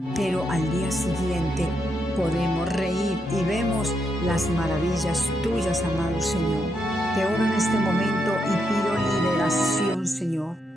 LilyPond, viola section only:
\new Staff \with { instrumentName = "Viola section" } { \time 3/4 \key fis \minor \tempo 4 = 55 fis8 a8 fis8 a8 fis8 a8 | eis8 gis8 eis8 gis8 eis8 gis8 | <a fis'>8 <a fis'>8 <a fis'>8 <a fis'>8 <aes f'>8 <aes f'>8 | }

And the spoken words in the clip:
pero al día siguiente podemos reír y vemos las maravillas tuyas, amado Señor. Te oro en este momento y pido liberación, Señor.